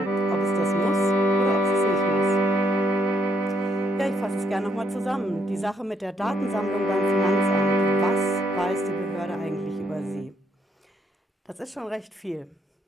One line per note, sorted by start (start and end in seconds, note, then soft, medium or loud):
0.05 5.66 G2 medium
0.05 5.66 G3 medium
0.05 5.70 B3 medium
0.05 4.47 G4 loud
6.18 10.20 G2 medium
6.18 10.18 G3 medium
6.18 10.19 B3 medium
6.18 10.18 G4 loud